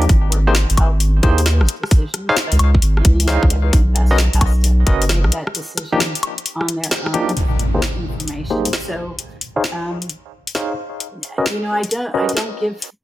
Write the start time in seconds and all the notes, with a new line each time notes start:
0.02 closed hi-hat
0.09 G#1, kick, closed hi-hat
0.32 closed hi-hat
0.47 A#3 D#4 G4 G#4 C5
0.55 snare, closed hi-hat
0.70 G#1, closed hi-hat
0.77 G#1, kick, closed hi-hat, high woodblock
1.00 closed hi-hat
1.23 D#2 A#3 D#4 G4 G#4 C5, kick, closed hi-hat
1.38 closed hi-hat
1.46 snare, closed hi-hat
1.61 G#1, cross-stick
1.69 closed hi-hat
1.83 cross-stick
1.91 kick, closed hi-hat
2.14 cross-stick, closed hi-hat
2.29 D#4 G#4 C5 C#5 F5
2.37 snare, closed hi-hat
2.52 C#2, closed hi-hat
2.59 C#2, closed hi-hat, high woodblock
2.75 kick
2.82 G#1, closed hi-hat
2.97 cross-stick
3.05 C#2, kick, closed hi-hat
3.20 closed hi-hat
3.28 D#4 G#4 C5 C#5 F5, snare, closed hi-hat
3.43 C#2, kick, cross-stick
3.50 closed hi-hat
3.73 B1, kick, closed hi-hat
3.96 closed hi-hat
4.11 C#4 F#4 A#4 B4 D#5
4.18 snare, closed hi-hat
4.33 B1, closed hi-hat
4.41 B1, kick, closed hi-hat, high woodblock
4.64 closed hi-hat
4.87 F#1 C#4 F#4 A#4 B4 D#5, kick, closed hi-hat
5.02 closed hi-hat
5.09 snare, closed hi-hat
5.24 B1, cross-stick
5.32 closed hi-hat
5.47 cross-stick
5.55 closed hi-hat
5.78 cross-stick, closed hi-hat
5.92 F3 A#3 D4 D#4 G4
6.00 snare, closed hi-hat
6.15 closed hi-hat
6.23 closed hi-hat, high woodblock
6.38 closed hi-hat
6.46 closed hi-hat
6.61 cross-stick
6.68 closed hi-hat
6.84 closed hi-hat
6.91 snare, closed hi-hat
7.06 cross-stick
7.14 F3 A#3 D4 D#4 G4, closed hi-hat
7.29 closed hi-hat
7.37 closed hi-hat, impact
7.59 closed hi-hat
7.74 A#3 D#4 G4 G#4 C5
7.82 snare, closed hi-hat
8.20 closed hi-hat
8.28 closed hi-hat
8.50 A#3 D#4 G4 G#4 C5
8.65 closed hi-hat
8.73 snare, closed hi-hat
9.19 closed hi-hat
9.41 closed hi-hat
9.56 D#4 G#4 C5 C#5 F5
9.64 snare, closed hi-hat
10.02 closed hi-hat
10.09 closed hi-hat
10.47 closed hi-hat
10.55 D#4 G#4 C5 C#5 F5, snare, closed hi-hat
11.00 closed hi-hat
11.23 closed hi-hat
11.38 C#4 F#4 A#4 B4 D#5
11.46 snare, closed hi-hat
11.83 closed hi-hat
11.91 closed hi-hat
12.14 C#4 F#4 A#4 B4 D#5
12.29 closed hi-hat
12.37 snare, closed hi-hat
12.82 closed hi-hat